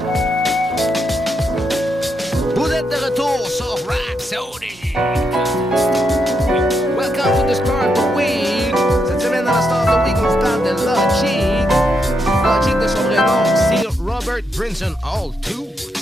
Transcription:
<<
  \new Staff \with { instrumentName = "Flute" } { \time 3/4 \key a \major \tempo 4 = 79 fis''4 e''4 cis''4 | b'2~ b'8 r8 | r4 e''4 d''8 cis''8 | b'4 d''8 cis''8 b'8 d''8 |
e''4 a'8 b'8 cis''8 d''8~ | d''8 r8 c''4 e''4 | }
  \new Staff \with { instrumentName = "Grand piano" } { \time 3/4 \key a \major <a,, b e' a' cis''>4 <a,, b e' a' cis''>4 <a,, b e' a' cis''>4 | <b,, b d' gis' b'>2. | <fis' b' d'' fis''>8 <b' e'' gis'' b''>8 <gis' cis'' e'' gis''>4 <fis' b' d'' fis''>4 | <g' cis'' e'' g''>8. <a' d'' fis'' a''>16 <b' e'' g'' b''>4 <d'' g'' b'' d'''>4 |
<b' e'' g'' b''>8 <e'' a'' cis''' e'''>8 <cis'' fis'' a'' cis'''>4 <b' e'' g'' b''>4 | <c'' fis'' a'' c'''>8. <d'' g'' b'' d'''>16 <e'' a'' c''' e'''>4 <g'' c''' e''' g'''>4 | }
  \new Staff \with { instrumentName = "Grand piano" } { \time 3/4 \key a \major r2. | r2. | b,,16 d'16 b16 fis16 d'16 cis'16 d'16 b16 fis16 b16 d'16 b16 | <g,, g,>16 d'16 b16 fis16 d'16 cis'16 d'16 b16 fis16 b16 d'16 b16 |
<e,, e,>16 e'16 b16 g16 e'16 d'16 e'16 b16 g16 e16 e'16 g16 | c,16 e'16 b16 g16 e'16 d'16 e'16 b16 g16 e16 e'16 g16 | }
>>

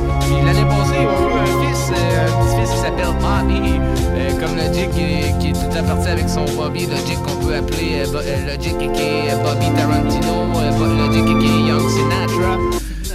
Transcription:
<<
  \new Staff \with { instrumentName = "Violin section" } { \time 4/4 \key f \major \tempo 4 = 56 des'''4 c'''4 bes''4. g''8 | g''4 f''2 r4 | f''2 d'''4 c'''4 | }
  \new Staff \with { instrumentName = "Violin section" } { \time 4/4 \key f \major << { f''2 f''4 c''4 | c''4 a'4. bes'8 a'4 | c''4 a'2. | } \\ { aes'2 bes'8 a'8 g'4 | a'4 r2. | a'4 f'4 a'2 | } >> }
  \new Staff \with { instrumentName = "Viola section" } { \time 4/4 \key f \major << { f'2 f'4 e'4 | f'4 f'2. | f'4 c'4 e'8 f'8 g'8 f'8 | } \\ { des'2 des'4 c'4 | c'4 c'2. | c'4 d'8 c'2~ c'8 | } >> }
  \new Staff \with { instrumentName = "Cello section" } { \clef bass \time 4/4 \key f \major des4 c4 bes,4 c4 | f,1 | a,1 | }
  \new Staff \with { instrumentName = "Double bass section" } { \clef bass \time 4/4 \key f \major des,4 c,4 bes,,4 c,4 | f,,1 | a,,1 | }
>>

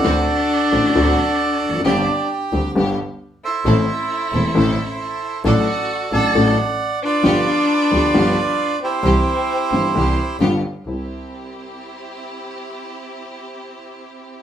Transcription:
<<
  \new Staff \with { instrumentName = "Bandoneon" } { \time 4/4 \key c \major \tempo 4 = 133 << { d''1 | d''4 r2 r8 e''8~ | e''1 | fis''4. a''4 r4 d''8~ |
d''2.~ d''8 c''8~ | c''2. r4 | r1 | r1 | } \\ { <fis' a'>1 | g'2 r4. <a' c''>8~ | <a' c''>1 | <a' d''>4. <d'' fis''>2 <f' b'>8~ |
<f' b'>2.~ <f' b'>8 <e' g'>8~ | <e' g'>2. r4 | r1 | r1 | } >> }
  \new Staff \with { instrumentName = "String section" } { \time 4/4 \key c \major <c' d' fis'>8 r4 <c' d' fis'>8 <c' d' fis'>8 r4. | <c' d' g'>8 r4 <c' d' g'>8 <b d' g'>8 r4. | <c' e' a'>8 r4 <c' e' a'>8 <c' e' a'>8 r4. | <d' fis' a'>8 r4 <d' fis' a'>8 <d' fis' a'>8 r4. |
<b f' g'>8 r4 <b f' g'>8 <b f' g'>8 r4. | <c' e' g'>8 r4 <c' e' g'>8 <c' e' g'>8 r8 <b f' g'>8 r8 | <c' e' g'>1~ | <c' e' g'>1 | }
  \new Staff \with { instrumentName = "Violin" } { \time 4/4 \key c \major d'1 | d'4 r2 r8 e'8~ | e'1 | fis'4. a'4 r4 d'8~ |
d'2.~ d'8 c'8~ | c'2. r4 | r1 | r1 | }
  \new Staff \with { instrumentName = "Upright piano" } { \clef bass \time 4/4 \key c \major <d, d a c' fis'>8 r4 <a,, a, d a c' fis'>8 <d, d a c' fis'>8 r4 r32 e,32 f,32 fis,32 | <g,, g, d g c' g'>8 r4 <d, d g c' g'>8 <g,, g, d g b g'>8 r4. | <a,, a, e a c' a'>8 r4 <e,, e, e a c' a'>8 <a,, a, e a c' a'>8 r4. | <a,, a, fis a d' a'>8 r4 <a,, a, fis a d' a'>8 <a,, a, fis a d' a'>8 r4. |
<g,, g, f b d' g'>8 r4 <d, d f b d' g'>8 <g,, g, f b d' g'>8 r4. | <c, c e g c' g'>8 r4 <g,, g, e g c' g'>8 <c, c e g c' g'>8 r8 <g,, g, d g b f'>8 r8 | <c, g c' e'>1~ | <c, g c' e'>1 | }
  \new Staff \with { instrumentName = "Double bass" } { \clef bass \time 4/4 \key c \major d,8 r4 a,,8 d,8 r4 f,,8 | g,,8 r4 d,8 g,,8 r4. | a,,8 r4 e,,8 a,,8 r4. | a,,8 r4 a,,8 a,,8 r4. |
g,,8 r4 d,8 g,,8 r4. | c,8 r4 g,,8 c,8 r8 g,,8 r8 | c,8 r2. r8 | r1 | }
>>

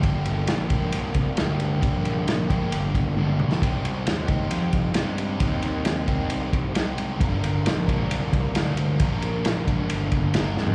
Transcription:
<<
  \new Staff \with { instrumentName = "Overdriven electric guitar" } { \time 4/4 \key g \minor \tempo 4 = 134 <g, d g bes d' g'>4. <g, d g bes d' g'>4. <g, d g bes d' g'>4 | <g, d g bes d' g'>4. <g, d g bes d' g'>4. <g, d g bes d' g'>4 | <c g c' ees' g'>4. <c g c' ees' g'>4. <c g c' ees' g'>4 | <c g c' ees' g'>4. <c g c' ees' g'>4. <c g c' ees' g'>4 |
<g, d g bes d' bes'>4. <g, d g bes d' bes'>4. <g, d g bes d' bes'>4 | <g, d g bes d' bes'>4. <g, d g bes d' bes'>4. <g, d g bes d' bes'>4 | }
  \new Staff \with { instrumentName = "Picked electric bass" } { \clef bass \time 4/4 \key g \minor g,,8 g,,8 bes,,8 bes,,8 c,8 c,8 d,8 d,8 | bes,,8 bes,,8 bes,,8 bes,,8 g,,8 g,,8 g,,8 bes,,8 | c,8 c,8 ees,8 ees,8 f,8 f,8 g,8 g,8 | ees,8 ees,8 ees,8 ees,8 c,8 c,8 c,8 c,8 |
g,,8 g,,8 bes,,8 bes,,8 c,8 c,8 d,8 d,8 | bes,,8 bes,,8 bes,,8 bes,,8 g,,8 g,,8 g,,8 f,8 | }
  \new DrumStaff \with { instrumentName = "Drums" } \drummode { \time 4/4 <bd cymr>8 cymr8 <cymr sn>8 <bd cymr>8 cymr8 <bd cymr>8 <cymr sn>8 cymr8 | <bd cymr>8 cymr8 <cymr sn>8 <bd cymr>8 cymr8 <bd cymr>8 tommh8 toml16 sn16 | <bd cymr>8 cymr8 <cymr sn>8 <bd cymr>8 cymr8 <bd cymr>8 <cymr sn>8 cymr8 | <bd cymr>8 cymr8 <cymr sn>8 <bd cymr>8 cymr8 <bd cymr>8 <cymr sn>8 cymr8 |
<bd cymr>8 cymr8 <cymr sn>8 <bd cymr>8 cymr8 <bd cymr>8 <cymr sn>8 cymr8 | <bd cymr>8 cymr8 <cymr sn>8 <bd cymr>8 cymr8 <bd cymr>8 <cymr sn>8 sn16 tomfh16 | }
>>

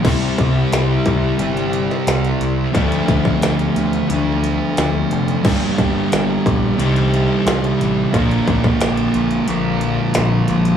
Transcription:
<<
  \new Staff \with { instrumentName = "Distorted electric guitar" } { \clef bass \time 4/4 \key c \dorian \tempo 4 = 89 <c g c' e'>1 | <d f a d'>1 | <g, d g bes d'>2 <c g c' ees'>2 | <bes, d f bes d'>1 | }
  \new Staff \with { instrumentName = "Distorted electric guitar" } { \clef bass \time 4/4 \key c \dorian <c g c'>2 <c g c'>2 | <d a d'>2 <d a d'>2 | <g, d g>2 <c g c'>2 | <bes, f bes>2 <bes, f bes>2 | }
  \new Staff \with { instrumentName = "Picked electric bass" } { \clef bass \time 4/4 \key c \dorian c,8 c,8 c,8 c,8 g,,4 c,8 c,8 | d,8 d,8 d,8 d,8 d,4 d,8 f,,8 | g,,8 g,,8 g,,8 bes,,8 c,4 c,8 a,,8 | bes,,8 bes,,8 bes,,8 bes,,8 bes,,4 bes,,8 bes,,8 | }
  \new DrumStaff \with { instrumentName = "Drums" } \drummode { \time 4/4 <cymc bd>8 <hh bd>8 <hh sn>8 <hh bd>8 hh16 hh16 hh16 sn16 <hh sn>16 hh16 hh8 | <hh bd>16 hh16 <hh bd>16 bd16 <hh sn>16 hh16 hh16 hh16 hh8 hh8 <hh sn>8 hh16 hh16 | <cymc bd>8 <hh bd>8 <hh sn>8 <hh bd>8 hh16 hh16 hh8 <hh sn>16 hh16 hh8 | <hh bd>16 hh16 <hh bd>16 bd16 <hh sn>16 hh16 hh16 hh16 hh8 hh8 <hh sn>8 hh16 hh16 | }
>>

